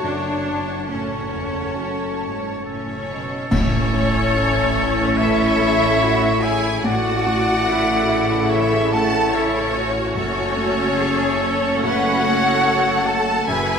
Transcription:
0.00 3.27 F#1 medium
0.00 3.47 F#2 medium
0.00 0.80 F#2 medium
0.00 0.85 A3 medium
0.00 0.90 D4 medium
0.00 0.88 D4 medium
0.00 0.85 C#5 medium
0.00 0.86 C#5 medium
0.00 0.86 F#5 medium
0.00 0.85 A5 medium
0.88 1.30 A2 medium
0.88 2.28 A3 soft
0.88 3.08 C#4 medium
0.88 3.15 C#4 medium
0.88 3.15 A4 medium
0.88 2.61 C#5 medium
0.88 2.61 F#5 medium
0.88 2.60 A5 medium
0.88 2.35 A5 medium
1.33 1.76 E2 medium
1.75 2.20 F#2 medium
1.75 3.47 F#4 soft
1.75 3.47 A4 soft
1.75 3.47 C#5 soft
2.21 2.65 G#2 medium
2.65 3.08 A2 medium
2.65 3.48 C#4 medium
2.65 3.48 A4 medium
2.65 3.48 C#5 medium
3.09 3.52 B2 medium
3.51 6.80 A1 medium
3.51 5.13 A2 medium
3.51 4.72 A2 loud
3.51 6.81 A3 medium
3.51 6.80 C#4 loud
3.51 5.14 C#4 loud
3.51 6.81 E4 medium
3.51 5.19 A4 loud
3.51 5.14 C#5 loud
3.51 5.19 C#5 loud
3.51 concert bass drum medium
3.51 crash medium
3.93 4.60 A3 medium
4.36 5.02 E4 medium
4.77 5.43 C#5 medium
5.17 5.85 E3 medium
5.17 6.43 E4 loud
5.17 5.97 A4 medium
5.17 6.45 C#5 loud
5.17 6.45 E5 loud
5.17 6.43 E5 loud
5.60 6.26 A3 medium
6.01 6.68 E4 medium
6.01 6.43 F#4 medium
6.42 6.85 E4 medium
6.42 6.84 G#4 loud
6.42 7.10 C#5 medium
6.42 6.73 E5 medium
6.42 6.84 G#5 loud
6.42 6.88 G#5 loud
6.84 10.12 A1 medium
6.84 8.47 A2 medium
6.84 10.13 C#3 medium
6.84 10.13 A3 medium
6.84 10.13 E4 medium
6.84 8.51 F#4 loud
6.84 7.66 F#4 medium
6.84 10.13 A4 medium
6.84 8.51 D5 loud
6.84 8.51 F#5 loud
6.84 8.51 F#5 medium
7.26 7.93 A3 medium
7.68 8.34 E4 medium
7.68 8.51 E4 medium
8.09 8.76 E5 medium
8.50 9.17 E3 medium
8.50 9.33 C#4 medium
8.50 8.93 E4 loud
8.50 8.95 C#5 loud
8.50 8.94 E5 loud
8.50 8.93 E5 loud
8.92 9.59 A3 medium
8.92 9.34 A4 loud
8.92 9.37 F#5 medium
8.92 9.33 A5 loud
8.92 9.36 A5 medium
9.34 10.16 C#4 loud
9.34 10.00 E4 medium
9.34 9.76 E4 medium
9.34 9.89 A4 medium
9.34 10.15 C#5 loud
9.34 9.89 C#5 medium
9.75 10.96 F#4 medium
9.75 10.16 C#5 medium
10.16 13.45 F#1 medium
10.16 11.79 F#2 medium
10.16 13.32 A3 medium
10.16 13.45 A3 medium
10.16 13.32 C#4 medium
10.16 13.45 C#4 medium
10.16 11.81 C#4 loud
10.16 11.79 A4 loud
10.16 11.80 C#5 loud
10.57 11.23 A3 medium
10.98 11.66 F#4 medium
10.98 11.41 G#4 medium
11.40 11.83 A4 medium
11.40 12.08 C#5 medium
11.83 12.50 C#3 medium
11.83 13.08 F#4 loud
11.83 12.25 B4 medium
11.83 13.08 C#5 loud
11.83 13.08 F#5 loud
12.26 12.91 A3 medium
12.26 13.49 A4 medium
12.66 13.32 F#4 medium
13.07 13.49 A4 loud
13.07 13.73 C#5 medium
13.07 13.48 F#5 medium
13.07 13.48 A5 loud
13.07 13.50 A5 loud
13.47 13.79 F#1 medium
13.47 13.79 F#2 medium
13.47 13.79 A3 medium
13.47 13.79 C#4 medium
13.47 13.79 G#4 loud
13.47 13.79 B4 medium
13.47 13.79 E5 loud
13.47 13.79 G#5 loud

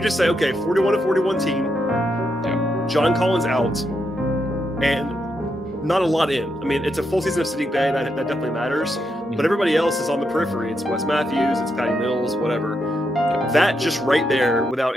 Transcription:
0.00 0.27 F1 soft
0.00 0.27 F2 soft
0.00 0.27 F3 medium
0.00 0.23 G#3 medium
0.00 0.28 F4 soft
0.00 0.28 G#4 soft
0.00 0.28 C5 soft
0.20 0.49 G#1 soft
0.20 0.79 G#3 medium
0.26 0.52 G#2 medium
0.53 0.77 D#4 soft
0.53 0.78 G#4 soft
0.53 0.78 C5 soft
0.79 1.07 G#1 soft
0.79 1.07 G#2 soft
0.79 1.35 C4 medium
1.08 1.32 D#4 soft
1.08 1.32 G#4 soft
1.08 1.33 C5 soft
1.33 1.62 G#1 soft
1.33 1.62 G#2 soft
1.33 1.75 C#4 medium
1.63 1.87 D#4 soft
1.63 1.88 G#4 soft
1.63 1.88 C5 soft
1.75 1.90 C4 medium
1.89 2.17 A#1 soft
1.89 2.17 A#2 medium
1.89 2.45 A#3 medium
2.18 2.43 D#4 soft
2.18 2.44 G4 soft
2.18 2.44 C#5 soft
2.44 2.73 A#1 soft
2.44 2.74 A#2 soft
2.44 3.02 C#4 medium
2.74 3.00 D#4 soft
2.74 3.00 G4 soft
2.74 3.01 C#5 soft
3.00 3.31 A#1 soft
3.00 3.31 A#2 soft
3.00 3.60 A#3 medium
3.32 3.58 D#4 soft
3.32 3.58 G4 soft
3.32 3.59 C#5 soft
3.59 3.89 C1 soft
3.59 3.89 C2 medium
3.59 4.19 G#3 medium
3.90 4.17 D#4 soft
3.90 4.17 G#4 soft
3.90 4.17 C5 soft
4.17 4.49 C1 soft
4.17 4.49 C2 soft
4.17 4.79 C4 medium
4.50 4.77 D#4 soft
4.50 4.77 G#4 soft
4.50 4.78 C5 soft
4.77 5.09 C#1 soft
4.77 5.09 C#2 soft
4.77 5.40 A#3 medium
5.11 5.38 F4 soft
5.11 5.39 A#4 soft
5.37 5.70 D#2 soft
5.37 6.65 G#3 medium
5.42 5.72 D#1 soft
5.72 6.01 D#4 soft
5.72 6.01 G#4 soft
5.72 6.02 A#4 soft
6.05 6.35 D#1 soft
6.05 6.35 D#2 soft
6.36 6.63 D#4 soft
6.36 6.63 G#4 soft
6.36 6.64 A#4 soft
6.65 6.96 D#1 soft
6.65 6.96 D#2 soft
6.65 6.97 A#4 medium
6.98 7.24 D#4 soft
6.98 7.24 G4 soft
6.98 7.24 A#4 soft
7.23 7.38 G#2 soft
7.23 7.78 C5 medium
7.38 7.51 D#4 soft
7.38 7.51 G#4 soft
7.51 7.73 C4 soft
7.66 7.78 D#4 soft
7.66 7.77 G#4 soft
7.76 8.00 D#3 soft
7.76 8.30 F5 medium
7.92 8.04 D#4 soft
7.92 8.04 G#4 soft
8.03 8.25 C4 soft
8.16 8.29 D#4 soft
8.16 8.29 G#4 soft
8.26 8.51 D#3 soft
8.26 8.81 D#5 medium
8.43 8.56 D#4 soft
8.43 8.56 G#4 soft
8.57 8.78 C4 soft
8.70 8.82 D#4 soft
8.70 8.82 G#4 soft
8.80 8.96 G#2 soft
8.80 9.59 C#5 medium
8.96 9.08 F4 soft
8.96 9.08 A#4 soft
9.09 9.29 A#3 soft
9.21 9.33 F4 soft
9.21 9.33 A#4 soft
9.35 9.55 G#3 soft
9.48 9.59 F4 soft
9.48 9.59 A#4 soft
9.59 9.81 A#3 soft
9.73 9.85 F4 soft
9.73 9.85 A#4 soft
9.84 10.07 G#3 soft
9.84 10.36 C5 medium
9.99 10.11 F4 soft
9.99 10.11 A#4 soft
10.12 10.32 A#3 soft
10.25 10.36 F4 soft
10.25 10.36 A#4 medium
10.36 10.50 G2 medium
10.36 10.87 C#5 medium
10.50 10.61 D#4 soft
10.50 10.62 A#4 soft
10.62 10.82 A#3 soft
10.76 10.87 D#4 soft
10.76 10.87 A#4 soft
10.86 11.08 G3 soft
10.86 11.36 G5 medium
11.01 11.12 D#4 soft
11.01 11.12 A#4 soft
11.13 11.33 A#3 soft
11.27 11.37 D#4 soft
11.27 11.37 A#4 soft
11.36 11.58 G3 medium
11.36 11.87 F5 medium
11.51 11.62 D#4 soft
11.51 11.62 A#4 soft
11.64 11.84 A#3 soft
11.78 11.88 D#4 medium
11.78 11.88 A#4 soft
11.87 12.01 G#2 medium
11.87 12.64 D#5 medium
12.03 12.13 D#4 soft
12.03 12.13 G#4 soft
12.15 12.34 C4 soft
12.28 12.39 D#4 soft
12.28 12.39 G#4 soft
12.41 12.60 D#3 medium
12.53 12.64 D#4 soft
12.53 12.64 G#4 soft
12.67 12.86 C4 soft
12.81 12.91 D#4 soft
12.81 12.91 G#4 medium
12.93 13.12 D#3 soft
13.05 13.16 D#4 soft
13.05 13.16 G#4 soft
13.16 13.38 C4 medium
13.16 13.41 F5 medium
13.30 13.41 D#4 medium
13.30 13.41 G#4 medium
13.41 13.54 A#2 medium
13.41 14.17 G5 medium
13.55 13.66 D#4 soft
13.55 13.66 G4 soft
13.68 13.88 C#4 soft
13.81 13.92 D#4 soft
13.81 13.92 G4 soft
13.94 14.13 A#3 soft
14.07 14.17 D#4 soft
14.07 14.18 G4 soft
14.16 14.38 C#4 soft
14.16 14.42 G#5 medium
14.30 14.42 D#4 soft
14.30 14.42 G4 medium
14.42 14.64 A#3 soft
14.42 14.71 G5 medium
14.57 14.68 D#4 soft
14.57 14.68 G4 soft

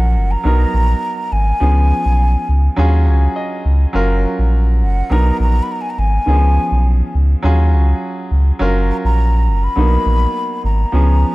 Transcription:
0.00 0.17 A#1 medium
0.00 0.13 F3 medium
0.00 0.12 F#3 medium
0.00 0.12 C#4 medium
0.00 0.13 A#4 loud
0.00 0.33 F#5 loud
0.16 0.36 F#1 medium
0.31 1.34 A#5 loud
0.44 0.65 B1 loud
0.44 1.28 F#3 medium
0.44 1.29 B3 medium
0.44 1.29 D#4 medium
0.44 1.30 A#4 medium
0.74 0.95 A#1 medium
1.32 1.53 G#1 medium
1.32 3.07 G#5 loud
1.60 1.93 C#2 loud
1.60 2.45 F3 medium
1.60 2.45 B3 medium
1.60 2.46 C#4 medium
1.60 2.46 G#4 medium
2.05 2.36 B1 medium
2.49 2.69 C#2 medium
2.76 3.09 D#2 loud
2.76 3.61 F#3 medium
2.76 3.62 C#4 medium
2.76 3.62 F4 medium
2.76 3.63 G#4 loud
3.07 3.28 C#2 medium
3.07 3.34 G#5 medium
3.36 3.90 D#5 medium
3.65 3.86 C#2 medium
3.93 4.26 F#1 loud
3.93 4.78 F#3 medium
3.93 4.78 C#4 medium
3.93 4.79 F4 medium
3.93 4.79 A#4 loud
4.39 4.83 A#1 medium
4.82 5.02 F#1 medium
4.82 5.13 F#5 medium
5.10 5.31 B1 loud
5.10 5.95 F#3 medium
5.10 5.95 B3 medium
5.10 5.95 D#4 medium
5.10 5.96 A#4 medium
5.10 5.40 A#5 loud
5.40 5.60 A#1 medium
5.40 5.64 A#5 loud
5.63 5.73 B5 medium
5.72 5.83 A#5 medium
5.81 5.92 G#5 medium
5.90 6.00 A#5 medium
5.98 6.19 G#1 medium
5.98 7.15 G#5 loud
6.26 6.59 C#2 loud
6.26 6.33 D#3 medium
6.26 7.11 B3 medium
6.26 7.12 C#4 medium
6.26 7.12 G#4 medium
6.32 7.14 F3 medium
6.72 7.02 B1 medium
7.15 7.35 C#2 medium
7.43 7.74 D#2 loud
7.43 8.27 F#3 medium
7.43 8.28 C#4 medium
7.43 8.28 F4 medium
7.43 8.29 G#4 loud
7.73 7.94 C#2 medium
8.31 8.52 C#2 medium
8.59 8.92 F#1 loud
8.59 9.44 F#3 medium
8.59 9.44 C#4 medium
8.59 9.45 F4 medium
8.59 9.45 A#4 loud
8.90 8.96 A#5 loud
9.04 9.49 A#1 medium
9.04 9.65 A#5 loud
9.48 9.68 F#1 medium
9.64 10.65 B5 loud
9.76 9.97 B1 loud
9.76 10.61 F#3 medium
9.76 10.62 A#3 medium
9.76 10.61 B3 medium
9.76 10.61 D#4 medium
10.06 10.27 A#1 medium
10.64 10.85 G#1 medium
10.64 11.35 A#5 loud
10.92 11.25 C#2 loud
10.92 11.35 F3 medium
10.92 11.35 B3 medium
10.92 11.35 C#4 medium
10.92 11.35 G#4 medium

